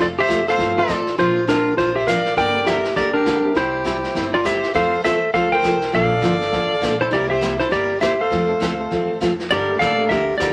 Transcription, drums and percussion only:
0.29 kick, snare, hi-hat pedal
0.47 snare
0.59 brush sweep, kick, snare
0.89 kick, snare, hi-hat pedal
1.07 snare
1.18 brush sweep, kick, snare
1.48 kick, snare, hi-hat pedal
1.78 brush sweep, kick, snare
2.07 kick, snare, hi-hat pedal
2.26 snare
2.37 brush sweep, kick, snare
2.66 kick, snare, hi-hat pedal
2.84 snare
2.96 brush sweep, kick, snare
3.26 kick, snare, hi-hat pedal
3.55 brush sweep, kick, snare
3.86 kick, snare, hi-hat pedal
4.04 snare
4.15 brush sweep, kick, snare
4.45 kick, snare, hi-hat pedal
4.63 snare
4.75 brush sweep, kick, snare
5.04 kick, snare, hi-hat pedal
5.34 brush sweep, kick, snare
5.64 kick, snare, hi-hat pedal
5.81 snare
5.93 brush sweep, kick, snare
6.23 kick, snare, hi-hat pedal
6.41 snare
6.53 brush sweep, kick, snare
6.83 kick, snare, hi-hat pedal
7.12 brush sweep, kick, snare
7.42 kick, snare, hi-hat pedal
7.60 snare
7.72 brush sweep, kick, snare
8.02 kick, snare, hi-hat pedal
8.32 brush sweep, kick, snare
8.61 kick, snare, hi-hat pedal
8.91 brush sweep, kick, snare
9.21 kick, snare, hi-hat pedal
9.39 snare
9.51 brush sweep, kick, snare
9.81 kick, snare, hi-hat pedal
10.10 brush sweep, kick, snare
10.40 kick, snare, hi-hat pedal

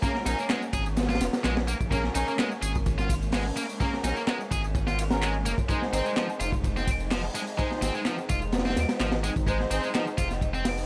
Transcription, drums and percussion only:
0.03 kick, ride, tambourine
0.15 snare
0.25 snare, ride, tambourine
0.39 tambourine
0.50 snare, clap, ride, tambourine
0.62 tambourine
0.73 kick, ride, tambourine
0.86 tambourine
0.96 snare, ride, tambourine
1.03 snare, ride
1.09 snare, ride, tambourine
1.15 snare, ride
1.21 snare, ride, tambourine
1.33 snare, ride, tambourine
1.44 snare, clap, ride, tambourine
1.57 snare, ride
1.67 ride, tambourine
1.81 kick, tambourine
1.91 kick, ride, tambourine
2.04 snare
2.15 ride, tambourine
2.28 tambourine
2.39 snare, clap, ride, tambourine
2.51 tambourine
2.62 ride, tambourine
2.75 kick, tambourine
2.86 kick, ride, tambourine
2.99 snare, tambourine
3.09 kick, ride, tambourine
3.22 tambourine
3.32 snare, clap, open hi-hat, tambourine
3.46 ride
3.56 ride, tambourine
3.69 tambourine
3.81 kick, ride, tambourine
3.93 snare
4.04 snare, ride, tambourine
4.17 tambourine
4.27 snare, clap, ride, tambourine
4.41 tambourine
4.51 kick, ride, tambourine
4.64 tambourine
4.75 kick, ride, tambourine
4.87 snare, tambourine
4.98 ride, tambourine
5.11 snare, tambourine
5.22 clap, ride, tambourine
5.34 ride
5.45 ride, tambourine
5.58 kick, tambourine
5.69 kick, ride, tambourine
5.82 snare
5.93 ride, tambourine
6.06 tambourine
6.17 snare, clap, ride, tambourine
6.29 tambourine
6.40 ride, tambourine
6.52 kick, tambourine
6.64 kick, ride, tambourine
6.77 snare, tambourine
6.87 kick, ride, tambourine
7.00 tambourine
7.11 snare, clap, open hi-hat, tambourine
7.24 ride
7.35 ride, tambourine
7.47 tambourine
7.59 kick, ride, tambourine
7.71 snare
7.82 snare, ride, tambourine
7.95 tambourine
8.05 snare, clap, ride, tambourine
8.18 tambourine
8.29 kick, ride, tambourine
8.42 tambourine
8.52 snare, ride, tambourine
8.58 snare, ride
8.65 snare, ride, tambourine
8.70 snare, ride
8.76 snare, ride, tambourine
8.89 snare, ride, tambourine
9.00 snare, clap, ride, tambourine
9.12 snare, ride
9.24 ride, tambourine
9.36 kick, tambourine
9.47 kick, ride, tambourine
9.60 snare
9.71 ride, tambourine
9.84 tambourine
9.94 snare, clap, ride, tambourine
10.07 tambourine
10.18 kick, ride, tambourine
10.31 snare, tambourine
10.41 kick, ride, tambourine
10.54 tambourine
10.65 snare, open hi-hat, ride, tambourine
10.77 ride, tambourine

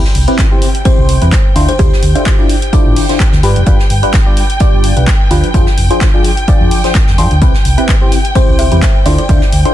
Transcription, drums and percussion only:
0.05 snare
0.15 closed hi-hat, open hi-hat
0.28 closed hi-hat
0.38 kick, snare, clap, closed hi-hat
0.62 closed hi-hat, open hi-hat
0.75 closed hi-hat
0.85 kick, closed hi-hat
1.09 closed hi-hat, open hi-hat
1.22 closed hi-hat
1.32 kick, snare, clap, closed hi-hat
1.55 closed hi-hat, open hi-hat
1.69 closed hi-hat
1.79 kick, closed hi-hat
1.93 snare
2.03 closed hi-hat, open hi-hat
2.15 closed hi-hat
2.26 kick, snare, clap, closed hi-hat
2.49 closed hi-hat, open hi-hat
2.62 closed hi-hat
2.73 kick, closed hi-hat
2.96 open hi-hat
3.09 snare, closed hi-hat
3.20 kick, snare, clap, closed hi-hat
3.33 snare
3.43 closed hi-hat, open hi-hat
3.56 closed hi-hat
3.66 kick, closed hi-hat
3.79 snare
3.90 closed hi-hat, open hi-hat
4.03 closed hi-hat
4.14 kick, snare, clap, closed hi-hat
4.37 closed hi-hat, open hi-hat
4.50 closed hi-hat
4.60 kick, closed hi-hat
4.84 closed hi-hat, open hi-hat
4.97 closed hi-hat
5.07 kick, snare, clap, closed hi-hat
5.31 closed hi-hat, open hi-hat
5.44 closed hi-hat
5.54 kick, closed hi-hat
5.67 snare
5.78 closed hi-hat, open hi-hat
5.91 closed hi-hat
6.01 kick, snare, clap, closed hi-hat
6.24 closed hi-hat, open hi-hat
6.37 closed hi-hat
6.48 kick, closed hi-hat
6.71 open hi-hat
6.84 snare, closed hi-hat
6.95 kick, snare, clap, closed hi-hat
7.08 snare
7.18 closed hi-hat, open hi-hat
7.31 closed hi-hat
7.41 kick, closed hi-hat
7.54 snare
7.65 closed hi-hat, open hi-hat
7.78 closed hi-hat
7.88 kick, snare, clap, closed hi-hat
8.12 closed hi-hat, open hi-hat
8.25 closed hi-hat
8.35 kick, closed hi-hat
8.59 closed hi-hat, open hi-hat
8.72 closed hi-hat
8.82 kick, snare, clap, closed hi-hat
9.06 closed hi-hat, open hi-hat
9.18 closed hi-hat
9.29 kick, closed hi-hat
9.42 snare
9.53 closed hi-hat, open hi-hat
9.65 closed hi-hat

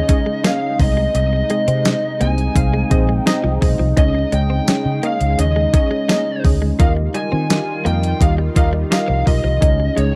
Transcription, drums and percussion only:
0.09 kick, closed hi-hat
0.44 snare, closed hi-hat, tambourine
0.80 kick, open hi-hat
1.15 closed hi-hat
1.50 closed hi-hat
1.68 closed hi-hat
1.85 snare, closed hi-hat, tambourine
2.21 closed hi-hat
2.38 closed hi-hat
2.56 kick, closed hi-hat
2.91 kick, closed hi-hat
3.27 snare, closed hi-hat, tambourine
3.62 kick, open hi-hat
3.97 kick, closed hi-hat
4.32 closed hi-hat
4.68 snare, closed hi-hat, tambourine
5.03 closed hi-hat
5.21 closed hi-hat
5.39 closed hi-hat
5.74 kick, closed hi-hat
6.09 snare, closed hi-hat, tambourine
6.45 kick, open hi-hat
6.80 kick, closed hi-hat
7.15 closed hi-hat
7.50 snare, closed hi-hat, tambourine
7.86 closed hi-hat
8.03 closed hi-hat
8.21 kick, closed hi-hat
8.56 kick, closed hi-hat
8.92 snare, closed hi-hat, tambourine
9.27 kick, open hi-hat
9.62 kick, closed hi-hat
9.97 closed hi-hat

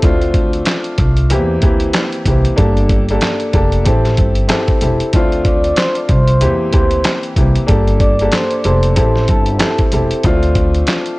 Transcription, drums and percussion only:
0.02 kick, closed hi-hat
0.21 closed hi-hat
0.34 kick, closed hi-hat
0.53 closed hi-hat
0.66 snare, clap, closed hi-hat
0.84 closed hi-hat
0.98 kick, closed hi-hat
1.17 closed hi-hat
1.30 closed hi-hat
1.62 kick, closed hi-hat
1.80 closed hi-hat
1.94 snare, clap, closed hi-hat
2.13 closed hi-hat
2.26 kick, closed hi-hat
2.45 closed hi-hat
2.58 kick, closed hi-hat
2.77 closed hi-hat
2.89 kick, closed hi-hat
3.09 closed hi-hat
3.21 snare, clap, closed hi-hat
3.40 closed hi-hat
3.53 kick, closed hi-hat
3.72 closed hi-hat
3.85 kick, closed hi-hat
4.05 snare, closed hi-hat
4.17 kick, closed hi-hat
4.35 closed hi-hat
4.49 snare, clap, closed hi-hat
4.68 kick, closed hi-hat
4.81 closed hi-hat
5.00 closed hi-hat
5.13 kick, closed hi-hat
5.32 closed hi-hat
5.45 kick, closed hi-hat
5.64 closed hi-hat
5.76 snare, clap, closed hi-hat
5.95 closed hi-hat
6.09 kick, closed hi-hat
6.28 closed hi-hat
6.41 closed hi-hat
6.73 kick, closed hi-hat
6.91 closed hi-hat
7.04 snare, clap, closed hi-hat
7.23 closed hi-hat
7.36 kick, closed hi-hat
7.55 closed hi-hat
7.68 kick, closed hi-hat
7.88 closed hi-hat
8.00 kick, closed hi-hat
8.19 closed hi-hat
8.32 snare, clap, closed hi-hat
8.50 closed hi-hat
8.64 closed hi-hat
8.83 closed hi-hat
8.96 kick, closed hi-hat
9.16 snare
9.28 kick, closed hi-hat
9.46 closed hi-hat
9.59 snare, clap, closed hi-hat
9.78 kick, closed hi-hat
9.92 closed hi-hat
10.11 closed hi-hat
10.23 kick, closed hi-hat
10.43 closed hi-hat
10.55 kick, closed hi-hat
10.74 closed hi-hat
10.87 snare, clap, closed hi-hat
11.06 closed hi-hat

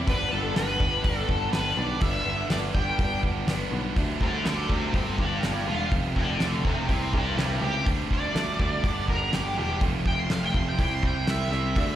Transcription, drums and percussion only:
0.07 kick, open hi-hat
0.56 snare, open hi-hat
0.80 kick
1.04 kick, open hi-hat
1.29 kick
1.53 snare, open hi-hat
2.01 kick, open hi-hat
2.50 snare, open hi-hat
2.75 kick
2.99 kick, open hi-hat
3.23 kick
3.48 snare, open hi-hat
3.96 kick, open hi-hat
4.21 kick
4.45 snare, open hi-hat
4.70 kick
4.94 kick, open hi-hat
5.18 kick
5.43 snare, open hi-hat
5.91 kick, open hi-hat
6.16 kick
6.40 snare, open hi-hat
6.65 kick
6.89 kick, open hi-hat
7.13 kick
7.38 snare, open hi-hat
7.87 kick, open hi-hat
8.11 kick
8.36 snare, open hi-hat
8.60 kick
8.84 kick, open hi-hat
9.08 kick
9.33 snare, open hi-hat
9.81 kick, open hi-hat
10.06 kick
10.30 snare, open hi-hat
10.54 kick
10.79 kick, open hi-hat
11.03 kick
11.27 snare, open hi-hat
11.52 snare
11.76 kick, open hi-hat

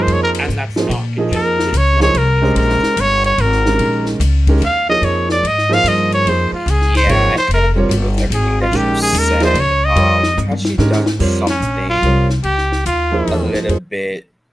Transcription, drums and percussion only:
0.08 ride
0.34 ride
0.50 hi-hat pedal
0.76 snare
0.91 ride
1.32 ride
1.59 snare
1.74 hi-hat pedal, ride
2.00 snare
2.15 ride
2.56 ride
2.69 snare
2.83 snare
2.97 hi-hat pedal, ride
3.24 ride
3.38 ride
3.52 snare
3.66 snare
3.79 ride
4.06 snare
4.21 hi-hat pedal, ride
4.47 kick, ride
4.62 ride
5.03 ride
5.29 snare
5.45 ride
5.58 snare
5.72 snare
5.86 hi-hat pedal, ride
6.12 ride
6.27 ride
6.68 hi-hat pedal, ride
6.81 snare
6.95 snare, ride
7.09 ride
7.36 snare
7.51 ride
7.91 hi-hat pedal, ride
8.18 snare, ride
8.32 hi-hat pedal, ride
8.73 ride
9.14 hi-hat pedal, ride
9.28 snare
9.40 snare, ride
9.55 ride
9.96 ride
10.23 snare
10.38 hi-hat pedal, mid tom
10.51 mid tom
10.65 snare
10.79 snare
10.92 snare
11.06 snare
11.20 kick, crash
11.47 snare, ride
11.62 hi-hat pedal
12.03 ride
12.30 snare
12.43 ride
12.58 snare
12.72 snare
12.86 hi-hat pedal, ride
13.27 ride
13.54 snare
13.69 ride

